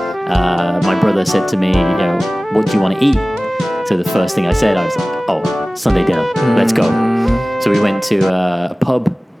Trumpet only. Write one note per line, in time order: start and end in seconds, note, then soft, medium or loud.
0.00 0.11 F4 medium
0.13 0.34 G4 medium
0.36 0.59 F#4 loud
0.57 0.81 D4 medium
0.83 1.15 E4 loud
1.16 1.22 F#4 medium
1.28 1.54 F#4 medium
1.53 1.77 D4 medium
1.75 1.98 E4 loud
1.98 2.23 F4 loud
2.22 2.45 G4 medium
2.44 2.66 A4 loud
2.67 2.88 G4 medium
2.92 3.12 G4 medium
3.15 3.39 A4 loud
3.38 3.63 C5 loud
3.61 3.95 B4 loud
4.29 4.52 G4 loud
4.50 4.74 A4 loud
4.75 4.97 C5 loud
4.96 5.29 B4 medium
5.29 5.52 A4 medium
5.66 5.76 F#4 medium
5.87 6.10 G4 loud
6.11 6.33 B4 loud
6.34 6.69 A4 loud
6.68 6.78 G4 medium
6.79 7.27 G4 loud
7.26 8.20 C5 loud